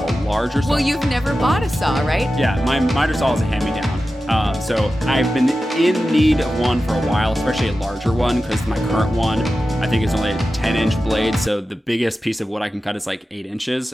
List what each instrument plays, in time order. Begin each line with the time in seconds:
Already playing: ambient pad D4 C#5 A5
0.08 kick, snare, clap, closed hi-hat, cabasa
0.22 closed hi-hat
0.32 closed hi-hat, open hi-hat, cabasa
0.46 closed hi-hat, cabasa
0.56 kick, closed hi-hat, open hi-hat, cabasa
0.69 fingered electric bass A1, grand piano E4 A4 C#5 F#5, closed hi-hat, cabasa
0.79 closed hi-hat, open hi-hat, cabasa
0.93 closed hi-hat, cabasa
1.02 kick, snare, clap, closed hi-hat, cabasa
1.16 snare, closed hi-hat, cabasa
1.26 fingered electric bass B1, ambient pad D#4, grand piano D#4 A4 B4 A5, cross-stick, snare, closed hi-hat, open hi-hat, cabasa
1.39 fingered electric bass B1, grand piano D#4 A4 B4 F#5, ambient pad B4, closed hi-hat, cabasa
1.48 ambient pad F#5, kick, closed hi-hat, cabasa
1.63 snare, closed hi-hat, cabasa
1.73 kick, open hi-hat, cabasa
1.87 fingered electric bass B1, grand piano D#4 A4 B4 A5, closed hi-hat, cabasa
1.96 fingered electric bass B1, grand piano D#4 A4 B4 F#5, kick, snare, clap, closed hi-hat, cabasa
2.10 closed hi-hat
2.20 snare, closed hi-hat, open hi-hat, cabasa
2.33 closed hi-hat, cabasa
2.43 ambient pad D4, kick, closed hi-hat, cabasa
2.57 fingered electric bass E2, grand piano E4 B4 D5 G5, closed hi-hat, cabasa
2.67 closed hi-hat, open hi-hat, cabasa
2.80 snare, closed hi-hat, cabasa
2.86 ambient pad E5, snare, clap
2.90 kick, closed hi-hat, cabasa
3.04 closed hi-hat, cabasa
3.14 fingered electric bass E2, grand piano E4 B4 D5 G5, cross-stick, closed hi-hat, open hi-hat, cabasa
3.27 fingered electric bass D2, grand piano D4 A4 C#5 A5, snare, closed hi-hat, cabasa
3.37 kick, closed hi-hat, cabasa
3.51 closed hi-hat, cabasa
3.61 fingered electric bass D2, grand piano D4 A4 C#5 F#5, snare, closed hi-hat, open hi-hat, cabasa
3.74 ambient pad C#5, closed hi-hat, cabasa
3.80 ambient pad A5, kick, clap, closed hi-hat
3.84 cabasa
3.97 snare, closed hi-hat
4.07 open hi-hat, cabasa
4.20 closed hi-hat, cabasa
4.31 kick, closed hi-hat, open hi-hat, cabasa
4.44 fingered electric bass A1, grand piano E4 A4 C#5 F#5, closed hi-hat, cabasa
4.54 closed hi-hat, open hi-hat, cabasa
4.68 cross-stick, closed hi-hat, cabasa
4.77 kick, snare, clap, closed hi-hat, cabasa
4.91 snare, closed hi-hat, cabasa
5.00 fingered electric bass B1, ambient pad D#4, grand piano D#4 A4 B4 A5, cross-stick, snare, closed hi-hat, open hi-hat, cabasa
5.15 fingered electric bass B1, grand piano D#4 A4 B4 F#5, closed hi-hat, cabasa
5.24 ambient pad B4, snare, clap, closed hi-hat, cabasa
5.38 snare, closed hi-hat, cabasa
5.48 grand piano D#4 A4 B4 F#5, snare, closed hi-hat, open hi-hat, cabasa
5.61 grand piano D#4 A4 B4 A5, snare, closed hi-hat, cabasa
5.71 snare, clap, closed hi-hat, cabasa
5.85 snare, closed hi-hat, cabasa
5.94 grand piano D#4 A4 B4 A5, snare, closed hi-hat, open hi-hat, cabasa
6.08 snare, closed hi-hat, cabasa
6.18 ambient pad D4, kick, closed hi-hat, tambourine, crash, cabasa
6.31 fingered electric bass E2, grand piano E4 B4 D5 G5, closed hi-hat, tambourine, cabasa
6.41 closed hi-hat, open hi-hat, tambourine, cabasa
6.55 snare, closed hi-hat, tambourine, cabasa
6.61 ambient pad E5, kick, clap, closed hi-hat
6.65 snare, tambourine, cabasa
6.79 closed hi-hat, tambourine, cabasa
6.88 fingered electric bass E2, grand piano E4 B4 D5 G5, closed hi-hat, open hi-hat, tambourine, cabasa
7.02 fingered electric bass D2, grand piano D4 A4 C#5 A5, snare, closed hi-hat, tambourine, cabasa
7.12 kick, closed hi-hat, tambourine, cabasa
7.26 closed hi-hat, tambourine, cabasa
7.35 fingered electric bass D2, grand piano D4 A4 C#5 F#5, closed hi-hat, open hi-hat, tambourine, cabasa
7.42 ambient pad C#5 A5
7.48 closed hi-hat, tambourine, high conga, cabasa
7.58 kick, snare, clap, closed hi-hat, tambourine, cabasa
7.72 closed hi-hat, tambourine
7.82 closed hi-hat, open hi-hat, tambourine, cabasa
7.96 closed hi-hat, tambourine, cabasa
8.06 kick, closed hi-hat, open hi-hat, tambourine, cabasa
8.19 fingered electric bass A1, grand piano E4 A4 C#5 F#5, closed hi-hat, tambourine, high conga, cabasa
8.29 closed hi-hat, open hi-hat, tambourine, cabasa
8.43 closed hi-hat, tambourine, cabasa
8.52 kick, snare, clap, closed hi-hat, tambourine, cabasa
8.65 snare, closed hi-hat, tambourine, cabasa
8.76 fingered electric bass B1, grand piano D#4 A4 B4 A5, ambient pad D#4, cross-stick, snare, closed hi-hat, open hi-hat, tambourine, cabasa
8.89 fingered electric bass B1, grand piano D#4 A4 B4 F#5, ambient pad B4, closed hi-hat, tambourine, cabasa
9.00 kick, closed hi-hat, tambourine, cabasa
9.13 snare, closed hi-hat, tambourine, cabasa
9.23 kick, open hi-hat, tambourine, high conga, cabasa
9.36 fingered electric bass B1, grand piano D#4 A4 B4 A5, closed hi-hat, tambourine, high conga, cabasa
9.46 fingered electric bass B1, grand piano D#4 A4 B4 F#5, kick, snare, clap, closed hi-hat, tambourine, cabasa
9.59 closed hi-hat, tambourine
9.69 snare, closed hi-hat, open hi-hat, tambourine, high conga, cabasa
9.83 closed hi-hat, tambourine, cabasa
9.93 ambient pad D4, kick, closed hi-hat, tambourine, cabasa
10.07 fingered electric bass E2, grand piano E4 B4 D5 G5, closed hi-hat, tambourine, cabasa
10.15 ambient pad E5, closed hi-hat, open hi-hat, tambourine, cabasa
10.30 snare, closed hi-hat, tambourine, cabasa
10.40 kick, snare, clap, closed hi-hat, tambourine, cabasa
10.54 closed hi-hat, tambourine, cabasa
10.63 fingered electric bass E2, grand piano E4 B4 D5 G5, cross-stick, closed hi-hat, open hi-hat, tambourine, cabasa
10.76 fingered electric bass D2, grand piano D4 A4 C#5 A5, snare, closed hi-hat, tambourine, cabasa
10.86 kick, closed hi-hat, tambourine, cabasa
11.01 ambient pad C#5 F#5, closed hi-hat, tambourine, cabasa
11.10 fingered electric bass D2, grand piano D4 A4 C#5 F#5, closed hi-hat, open hi-hat, tambourine, cabasa
11.24 closed hi-hat, tambourine, high conga, cabasa
11.30 ambient pad A5, kick, snare, clap, tambourine
11.34 closed hi-hat, cabasa